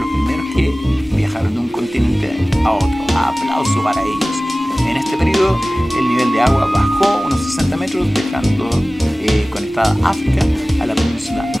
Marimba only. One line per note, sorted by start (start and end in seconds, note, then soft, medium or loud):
0.00 0.19 D#4 medium
0.26 0.47 C4 medium
0.55 0.76 C#4 medium
0.83 1.04 D#4 medium
1.11 1.52 D#4 medium
1.67 1.88 F4 medium
1.96 2.16 D#4 medium
2.24 2.45 C#4 medium
2.52 2.73 D#4 medium
2.80 3.21 C#4 medium
3.37 3.57 C4 medium
3.65 3.85 C#4 medium
3.93 4.14 D#4 medium
4.21 4.42 C4 medium
4.50 4.70 C#4 medium
4.77 4.98 D#4 medium
5.05 5.47 D#4 medium
5.62 5.82 F4 medium
5.90 6.11 D#4 medium
6.19 6.39 C#4 medium
6.47 6.67 D#4 medium
6.75 7.16 C#4 medium
7.32 7.52 C4 medium
7.59 7.80 C#4 medium
7.87 8.08 D#4 medium
8.15 8.36 C4 medium
8.43 8.64 C#4 medium
8.72 8.93 D#4 medium
9.00 9.41 D#4 medium
9.56 9.77 F4 medium
9.84 10.05 D#4 medium
10.13 10.33 C#4 medium
10.40 10.61 D#4 medium
10.69 11.10 C#4 medium
11.25 11.46 C4 medium
11.54 11.59 C#4 medium